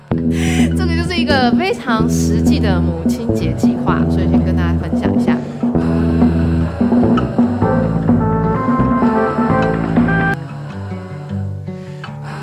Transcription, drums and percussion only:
0.11 kick, ride, shaker
0.24 snare
0.35 ride
0.47 kick, shaker
0.59 snare, ride, shaker
0.83 ride
0.95 shaker
1.06 kick, ride, shaker
1.17 snare, shaker
1.29 snare, ride
1.41 snare, shaker
1.52 snare, ride, shaker
1.65 shaker
1.76 ride
1.88 snare, shaker
2.00 kick, ride, shaker
2.12 shaker
2.23 ride
2.35 kick, shaker
2.46 snare, ride, shaker
2.70 kick, ride
2.82 shaker
2.94 ride, shaker
3.05 snare, shaker
3.17 ride
3.29 shaker
3.40 ride, shaker
3.53 shaker
3.63 snare, ride
3.76 snare, shaker
3.88 kick, ride, shaker
3.99 snare, shaker
4.10 ride
4.22 kick, shaker
4.34 snare, ride, shaker
4.46 shaker
4.57 ride
4.69 shaker
4.81 kick, ride, shaker
4.92 snare, shaker
5.04 snare, ride
5.16 snare, shaker
5.28 snare, ride, shaker
5.39 shaker
5.51 ride
5.63 snare, shaker
5.74 kick, ride, shaker
5.86 shaker
5.98 ride
6.09 kick, shaker
6.21 snare, ride, shaker
6.33 shaker
6.45 kick, ride
6.57 shaker
6.68 ride, shaker
6.80 snare, shaker
6.91 snare, ride
6.97 snare, ride
7.03 snare, ride, shaker
7.09 snare, ride
7.14 ride, shaker
7.27 shaker
7.38 snare, ride
7.50 snare, shaker
7.61 kick, ride, shaker
7.73 snare, shaker
7.85 ride
7.96 kick, shaker
8.07 snare, ride, shaker
8.20 shaker
8.32 ride
8.44 shaker
8.55 kick, ride, shaker
8.67 snare, shaker
8.79 snare, ride
8.90 snare, shaker
9.02 snare, ride, shaker
9.14 shaker
9.26 ride
9.38 snare, shaker
9.50 kick, ride, shaker
9.61 shaker
9.74 ride
9.84 kick, shaker
9.96 snare, ride, shaker
10.08 shaker
10.20 kick, ride

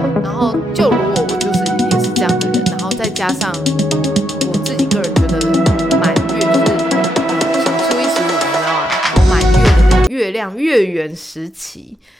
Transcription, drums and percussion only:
1.16 closed hi-hat
1.29 closed hi-hat
1.41 closed hi-hat
1.54 closed hi-hat
1.66 closed hi-hat
1.79 closed hi-hat
1.91 closed hi-hat
2.04 closed hi-hat
2.16 closed hi-hat
2.29 closed hi-hat
2.41 closed hi-hat
2.54 closed hi-hat
2.66 closed hi-hat
2.79 closed hi-hat
2.91 closed hi-hat
3.04 closed hi-hat
3.16 closed hi-hat
3.29 closed hi-hat
3.41 closed hi-hat
3.54 closed hi-hat
3.66 closed hi-hat
3.79 closed hi-hat
3.91 closed hi-hat
4.04 closed hi-hat
4.16 closed hi-hat
4.29 closed hi-hat
4.41 closed hi-hat
4.54 closed hi-hat
4.66 closed hi-hat
4.79 closed hi-hat
4.91 closed hi-hat
5.04 closed hi-hat
5.16 kick, closed hi-hat
5.29 closed hi-hat
5.41 closed hi-hat
5.54 closed hi-hat
5.66 kick, closed hi-hat
5.79 closed hi-hat
5.91 closed hi-hat
6.04 closed hi-hat
6.16 kick, closed hi-hat
6.29 closed hi-hat
6.41 closed hi-hat
6.54 closed hi-hat
6.66 kick, closed hi-hat
6.79 closed hi-hat
6.91 closed hi-hat
7.04 closed hi-hat
7.16 kick, closed hi-hat
7.29 closed hi-hat
7.41 kick, closed hi-hat
7.54 closed hi-hat
7.66 kick, closed hi-hat
7.79 closed hi-hat
7.91 kick, closed hi-hat
8.04 closed hi-hat
8.16 kick, closed hi-hat
8.29 kick, closed hi-hat
8.41 kick, closed hi-hat
8.54 kick, closed hi-hat
8.91 clap
9.04 clap
9.16 kick, closed hi-hat, crash
9.29 closed hi-hat
9.41 closed hi-hat
9.54 closed hi-hat, mid tom
9.66 kick, clap, closed hi-hat
9.79 closed hi-hat
9.91 closed hi-hat

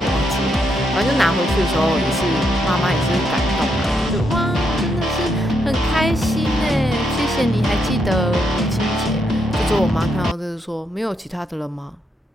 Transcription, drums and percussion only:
0.07 kick, crash
0.54 kick, crash
1.01 crash
1.48 kick, crash
1.96 high tom
2.08 high tom
2.20 high tom
2.31 high tom
2.42 kick, snare
2.55 snare
2.67 snare
2.78 mid tom
2.90 mid tom
3.02 mid tom
3.14 snare
3.26 snare
3.37 kick, snare
3.49 snare
3.62 snare
3.73 floor tom
3.84 kick, open hi-hat, crash
4.20 kick
4.32 kick, open hi-hat
4.55 kick
4.78 snare, open hi-hat
5.26 open hi-hat
5.74 kick, open hi-hat
6.10 kick
6.21 kick, open hi-hat
6.45 kick
6.69 snare, open hi-hat
7.17 open hi-hat
7.64 kick, open hi-hat
8.00 kick
8.12 kick, open hi-hat
8.35 kick
8.58 snare, open hi-hat
9.06 open hi-hat
9.53 kick, open hi-hat
9.90 kick
10.01 kick, open hi-hat
10.25 kick

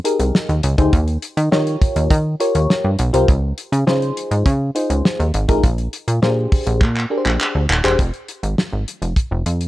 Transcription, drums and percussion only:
0.05 closed hi-hat
0.20 closed hi-hat
0.35 snare
0.49 closed hi-hat
0.63 closed hi-hat
0.78 kick, closed hi-hat
0.93 kick, closed hi-hat
1.08 closed hi-hat
1.22 closed hi-hat
1.37 closed hi-hat
1.52 snare
1.67 closed hi-hat
1.82 kick, closed hi-hat
1.96 closed hi-hat
2.10 kick, closed hi-hat
2.40 closed hi-hat
2.55 closed hi-hat
2.70 snare
2.99 closed hi-hat
3.14 closed hi-hat
3.28 kick, closed hi-hat
3.58 closed hi-hat
3.73 closed hi-hat
3.88 snare
4.02 closed hi-hat
4.17 closed hi-hat
4.31 closed hi-hat
4.46 kick, closed hi-hat
4.76 closed hi-hat
4.90 closed hi-hat
5.05 snare
5.20 closed hi-hat
5.34 closed hi-hat
5.49 kick, closed hi-hat
5.63 kick, closed hi-hat
5.78 closed hi-hat
5.93 closed hi-hat
6.08 closed hi-hat
6.23 snare
6.52 kick, open hi-hat
6.67 closed hi-hat
6.81 kick, clap
6.97 clap
7.26 clap
7.41 clap
7.70 clap
7.85 clap
7.99 kick, closed hi-hat
8.14 closed hi-hat
8.28 closed hi-hat
8.43 closed hi-hat
8.58 snare
8.88 closed hi-hat
9.02 closed hi-hat
9.16 kick, closed hi-hat
9.46 closed hi-hat
9.61 closed hi-hat

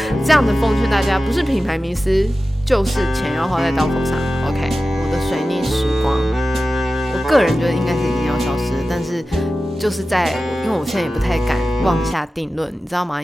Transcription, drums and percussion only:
0.09 brush sweep
1.02 brush sweep, snare, hi-hat pedal
1.94 brush sweep
2.86 brush sweep, snare, hi-hat pedal
3.79 brush sweep, snare
4.70 brush sweep, snare, hi-hat pedal
5.62 brush sweep, snare
6.54 brush sweep, snare, hi-hat pedal
7.47 brush sweep, snare
8.39 brush sweep, snare, hi-hat pedal
9.32 brush sweep, snare
10.25 brush sweep, snare, hi-hat pedal
10.87 snare
11.18 brush sweep
12.10 brush sweep, snare, hi-hat pedal

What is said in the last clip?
这样子奉劝大家，不是品牌迷失。就是钱要花在刀口上，OK。我的水逆时光，我个人觉得应该是已经要消失了，但是就是在我，因为我现在也不太敢妄下定论，你知道吗？